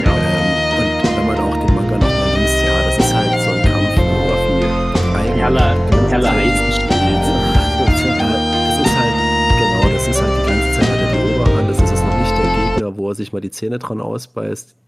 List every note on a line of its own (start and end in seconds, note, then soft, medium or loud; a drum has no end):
0.06 1.00 D#2 loud
0.06 0.71 D#3 medium
0.06 1.98 F3 medium
0.06 0.71 A#3 medium
0.06 0.73 D#4 medium
0.06 0.72 F4 medium
0.06 2.00 A#4 medium
0.06 1.65 D#5 loud
0.06 2.00 F5 medium
0.06 3.93 A#5 medium
0.06 kick loud
0.06 ride medium
0.38 1.65 A#3 medium
0.38 ride soft
0.71 1.04 D#3 medium
0.71 1.03 A#3 medium
0.71 1.35 D#4 medium
0.71 1.03 D#4 medium
0.71 1.02 F4 medium
0.71 0.86 A#5 medium
0.71 ride medium
1.03 1.65 D2 medium
1.03 1.69 A#3 medium
1.03 1.69 D#4 medium
1.03 1.67 F4 medium
1.03 1.68 F4 medium
1.03 1.33 C6 loud
1.03 snare loud
1.03 ride medium
1.36 1.99 D#4 medium
1.36 1.85 A#5 medium
1.36 ride soft
1.68 1.99 A#1 medium
1.68 2.01 A#3 medium
1.68 2.01 D#4 soft
1.68 2.01 F4 medium
1.68 2.00 F4 medium
1.68 kick loud
1.68 ride medium
2.01 2.95 C2 loud
2.01 2.66 C3 medium
2.01 3.93 C3 medium
2.01 2.65 D#3 medium
2.01 2.66 C4 medium
2.01 2.66 D#4 medium
2.01 2.67 G4 medium
2.01 3.95 C5 medium
2.01 2.37 D5 loud
2.01 3.95 G5 medium
2.01 kick loud
2.01 ride medium
2.33 3.60 G3 medium
2.33 3.00 D#5 loud
2.33 ride soft
2.66 2.99 D#3 medium
2.66 3.30 C4 medium
2.66 2.98 C4 medium
2.66 2.98 D#4 medium
2.66 2.98 G4 medium
2.66 ride medium
2.99 3.60 A#1 medium
2.99 3.65 C3 medium
2.99 3.65 D#3 medium
2.99 3.65 C4 medium
2.99 3.64 D#4 medium
2.99 3.63 D#4 medium
2.99 3.63 G4 medium
2.99 3.35 G5 loud
2.99 snare loud
2.99 ride medium
3.31 3.95 C4 medium
3.31 3.67 F5 loud
3.31 ride soft
3.64 3.95 G1 medium
3.64 3.97 C4 soft
3.64 3.96 D#4 medium
3.64 3.97 D#4 soft
3.64 3.96 G4 soft
3.64 4.00 D#5 medium
3.64 kick loud
3.64 ride medium
3.96 4.90 F1 medium
3.96 4.62 F2 medium
3.96 4.62 C3 medium
3.96 5.88 F3 medium
3.96 4.60 F3 medium
3.96 4.60 A3 medium
3.96 4.61 C4 medium
3.96 5.90 A4 medium
3.96 4.62 A4 medium
3.96 4.95 C5 medium
3.96 9.79 F5 medium
3.96 5.90 C6 medium
3.96 kick loud
3.96 ride medium
4.29 4.92 C4 medium
4.29 ride soft
4.61 4.94 F3 medium
4.61 4.94 A3 medium
4.61 4.94 C4 medium
4.61 5.24 A4 medium
4.61 4.93 A4 medium
4.61 4.92 D#6 medium
4.61 ride medium
4.94 5.56 F1 medium
4.94 5.60 F2 medium
4.94 5.60 C3 medium
4.94 5.61 F3 medium
4.94 5.60 A3 medium
4.94 5.58 C4 medium
4.94 5.59 C4 medium
4.94 5.58 A4 medium
4.94 5.27 D6 medium
4.94 snare loud
4.94 ride medium
5.26 5.90 A4 medium
5.26 5.73 C6 medium
5.26 ride soft
5.59 5.90 F1 medium
5.59 5.92 F3 soft
5.59 5.93 A3 soft
5.59 5.91 C4 medium
5.59 5.92 C4 medium
5.59 5.92 A4 medium
5.59 kick medium
5.59 ride medium
5.91 6.86 G1 loud
5.91 6.57 G2 medium
5.91 6.57 D3 medium
5.91 6.57 F3 medium
5.91 7.83 G3 medium
5.91 6.58 A#3 medium
5.91 6.58 D4 medium
5.91 7.85 G4 medium
5.91 6.58 G4 medium
5.91 6.07 D5 medium
5.91 7.85 A#5 medium
5.91 kick loud
5.91 ride medium
6.24 6.89 D4 medium
6.24 6.86 F5 loud
6.24 ride soft
6.57 6.90 F3 medium
6.57 6.90 A#3 medium
6.57 6.89 D4 medium
6.57 6.89 G4 medium
6.57 7.21 A#4 medium
6.57 ride medium
6.90 7.51 F1 medium
6.90 7.56 G2 medium
6.90 7.56 D3 medium
6.90 7.57 F3 medium
6.90 7.56 A#3 medium
6.90 7.54 D4 medium
6.90 7.55 D4 medium
6.90 7.54 G4 medium
6.90 7.21 G5 loud
6.90 snare loud
6.90 ride medium
7.23 7.86 A#4 medium
7.23 7.88 G5 loud
7.23 ride soft
7.54 7.86 D2 loud
7.54 7.88 F3 soft
7.54 7.87 A#3 soft
7.54 7.87 D4 medium
7.54 7.88 D4 medium
7.54 7.88 G4 medium
7.54 kick loud
7.54 ride medium
7.86 8.81 D#2 loud
7.86 8.52 D#3 medium
7.86 8.52 A#3 medium
7.86 9.79 D#4 medium
7.86 8.54 D#4 medium
7.86 8.53 F4 medium
7.86 9.81 A#4 medium
7.86 8.21 F5 loud
7.86 9.81 D#6 medium
7.86 kick loud
7.86 ride medium
8.19 9.47 A#3 medium
8.19 8.86 G5 loud
8.19 ride soft
8.53 8.85 D#3 medium
8.53 8.85 A#3 medium
8.53 8.84 D#4 medium
8.53 9.17 F4 medium
8.53 8.84 F4 medium
8.53 ride medium
8.85 9.47 D2 medium
8.85 9.51 A#3 medium
8.85 9.51 D#4 medium
8.85 9.49 F4 medium
8.85 9.49 A#4 medium
8.85 9.15 A#5 loud
8.85 snare loud
8.85 ride medium
9.16 9.81 F4 medium
9.16 9.83 A#5 loud
9.16 ride soft
9.50 9.81 A#1 medium
9.50 9.83 A#3 soft
9.50 9.83 D#4 soft
9.50 9.83 F4 medium
9.50 9.82 A#4 medium
9.50 kick loud
9.50 ride medium
9.82 10.77 C2 medium
9.82 11.74 C3 medium
9.82 10.48 C3 medium
9.82 10.47 D#3 medium
9.82 10.48 C4 medium
9.82 10.48 D#4 medium
9.82 10.49 G4 medium
9.82 10.17 C5 loud
9.82 11.77 C5 medium
9.82 11.77 G5 medium
9.82 kick loud
9.82 ride medium
10.15 11.42 G3 medium
10.15 10.49 D5 medium
10.15 ride soft
10.47 10.80 D#3 medium
10.47 10.80 C4 medium
10.47 11.12 D#4 medium
10.47 10.80 D#4 medium
10.47 10.79 G4 medium
10.47 10.83 F5 medium
10.47 ride medium
10.80 11.42 A#1 loud
10.80 11.46 C3 medium
10.80 11.46 D#3 medium
10.80 11.47 C4 medium
10.80 11.45 D#4 medium
10.80 11.44 G4 medium
10.80 11.15 D#5 medium
10.80 snare loud
10.80 ride medium
11.13 11.77 D#4 medium
11.13 11.44 C5 medium
11.13 ride soft
11.45 11.77 G1 medium
11.45 11.78 C4 soft
11.45 11.79 D#4 soft
11.45 11.77 G4 medium
11.45 11.78 G4 medium
11.45 11.60 A#4 medium
11.45 kick loud
11.45 ride medium
11.78 12.73 F1 loud
11.78 12.43 F2 medium
11.78 12.44 C3 medium
11.78 12.42 F3 medium
11.78 12.43 F3 medium
11.78 12.44 A3 medium
11.78 12.44 C4 medium
11.78 12.81 A4 medium
11.78 12.45 A4 medium
11.78 12.81 A4 medium
11.78 12.81 F5 medium
11.78 12.81 C6 medium
11.78 kick loud
11.78 ride medium
12.10 12.74 C4 medium
12.10 ride soft
12.43 12.81 F3 medium
12.43 12.76 F3 medium
12.43 12.76 A3 medium
12.43 12.76 C4 medium
12.43 12.76 A4 medium
12.43 ride medium
12.75 12.81 F1 medium
12.75 12.81 F2 medium
12.75 12.81 C3 medium
12.75 12.81 F3 medium
12.75 12.81 A3 medium
12.75 12.81 C4 medium
12.75 12.81 A4 medium
12.75 snare loud
12.75 ride medium